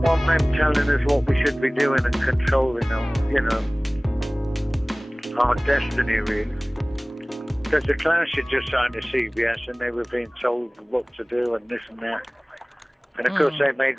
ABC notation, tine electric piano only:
X:1
M:4/4
L:1/16
Q:"Swing 16ths" 1/4=87
K:Db
V:1 name="Tine electric piano"
[D,_C_FGe]2 [D,CFGe]4- [D,CFGe] [D,CFGe]3 [D,CFGe]6 | [B,,B,DEAc]2 [B,,B,DEAc]4- [B,,B,DEAc] [B,,B,DEAc] [B,,B,DEAc]6 [B,,B,DEAc]2 | [B,,B,DEAc]2 [B,,B,DEAc]4- [B,,B,DEAc] [B,,B,DEAc]3 [B,,B,DEAc]6 | [D,_C_FGe]2 [D,CFGe]4- [D,CFGe] [D,CFGe] [D,CFGe]6 [D,CFGe]2 |
[D,_C_FGe]2 [D,CFGe]4- [D,CFGe] [D,CFGe]3 [D,CFGe]2 z4 |]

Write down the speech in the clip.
want them telling us what we should be doing and controlling, our, you know, our destiny, really. Because the Clash had just signed a CBS and they were being told what to do and this and that. And of course, they made